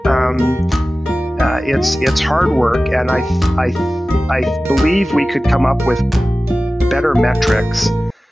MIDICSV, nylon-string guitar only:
0, 0, Header, 1, 2, 480
1, 0, Start_track
1, 0, Tempo, 674916
1, 40, Time_signature, 4, 2, 24, 8
1, 5764, End_track
2, 0, Start_track
2, 0, Title_t, "Nylon-string guitar"
2, 0, Program_c, 0, 24
2, 0, Note_on_c, 0, 70, 81
2, 297, Note_off_c, 0, 70, 0
2, 300, Note_on_c, 0, 67, 71
2, 775, Note_on_c, 0, 65, 69
2, 785, Note_off_c, 0, 67, 0
2, 1015, Note_off_c, 0, 65, 0
2, 1023, Note_on_c, 0, 63, 73
2, 1236, Note_off_c, 0, 63, 0
2, 1255, Note_on_c, 0, 67, 73
2, 1743, Note_off_c, 0, 67, 0
2, 1747, Note_on_c, 0, 70, 81
2, 2088, Note_off_c, 0, 70, 0
2, 2088, Note_on_c, 0, 69, 81
2, 2217, Note_off_c, 0, 69, 0
2, 2220, Note_on_c, 0, 67, 71
2, 2696, Note_on_c, 0, 65, 69
2, 2705, Note_off_c, 0, 67, 0
2, 2913, Note_off_c, 0, 65, 0
2, 2944, Note_on_c, 0, 67, 77
2, 3006, Note_off_c, 0, 67, 0
2, 3176, Note_on_c, 0, 70, 75
2, 3414, Note_off_c, 0, 70, 0
2, 3417, Note_on_c, 0, 67, 81
2, 3480, Note_off_c, 0, 67, 0
2, 3647, Note_on_c, 0, 65, 77
2, 4381, Note_on_c, 0, 67, 72
2, 4385, Note_off_c, 0, 65, 0
2, 4618, Note_off_c, 0, 67, 0
2, 4624, Note_on_c, 0, 65, 85
2, 5106, Note_off_c, 0, 65, 0
2, 5107, Note_on_c, 0, 69, 86
2, 5339, Note_off_c, 0, 69, 0
2, 5342, Note_on_c, 0, 70, 77
2, 5404, Note_off_c, 0, 70, 0
2, 5587, Note_on_c, 0, 70, 90
2, 5764, Note_off_c, 0, 70, 0
2, 5764, End_track
0, 0, End_of_file